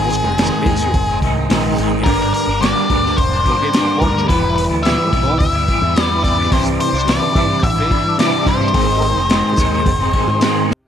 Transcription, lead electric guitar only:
Already playing: G#4
2.04 A#4
2.34 A#4
2.61 D5
3.17 C5
4.00 A#4
4.28 B4
4.56 B4
4.83 E5
5.39 E5
6.02 D5
6.24 D5
6.53 C5
6.81 C5
7.09 D5
7.63 E5
8.19 D5
8.47 C5

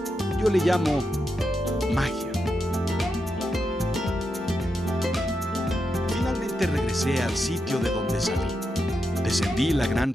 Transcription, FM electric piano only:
Already playing: A#3 C4 F4 A4 A5
0.55 A#3 C4 F4
0.61 A4
1.65 A#3 C4 F4 A4
1.90 A3 C4 E4
1.95 G4
2.70 A3 C4 E5
2.75 G4
3.38 A3 C4 E5
3.43 G4
4.04 G3 C4 E5
4.09 G4
4.85 A3 C4 E5
4.90 G4
5.53 A3 C4
5.57 G4 E5
6.18 G3 C4 E5
6.24 G4
7.00 A3 C4 E5
7.05 G4
7.66 A3 C4 E5
7.71 G4
8.32 G3 C4 E5
8.37 G4
9.13 A3 C4 E5
9.18 G4
9.80 A3 C4 E5
9.85 G4

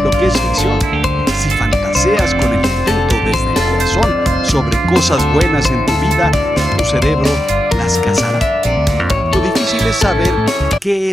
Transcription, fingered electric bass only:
0.24 A#1
0.57 G1
0.91 D2
1.26 G1
1.60 G1
1.95 C2
2.19 F1
2.53 F1
2.88 F1
3.21 A1
3.57 F1
3.91 F1
4.26 F1
4.48 D2
4.84 F2
5.18 D2
5.53 A1
5.87 D2
6.23 D2
6.56 D2
6.79 A#1
6.91 D2
7.49 G1
7.71 F2
8.06 G2
8.19 A#2
8.65 A#1
8.76 D2
9.00 F2
9.10 A1
9.21 E2
9.80 A1
10.02 A1
10.37 A2
10.60 C#2
10.71 A1

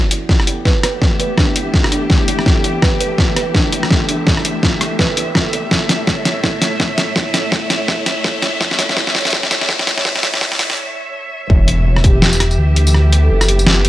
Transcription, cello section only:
Already playing: E3
0.07 B3
0.28 G4
0.95 E5
5.72 A2
5.87 A3
6.02 C#5
11.50 E3
11.82 B3
12.05 G4

